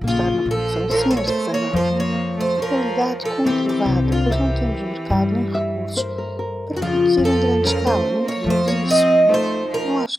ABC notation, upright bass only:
X:1
M:4/4
L:1/8
Q:1/4=72
K:Bbm
V:1 name="Upright bass" clef=bass
B,,, B,,,3 F,,4 | C,, C,,3 =G,,4 | F,, F,,3 F,,4 |]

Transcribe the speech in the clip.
apostar na produção semi-artesanal de qualidade comprovada, pois não temos mercado nem recursos para produzir em grande escala, nem queremos isso. Não acho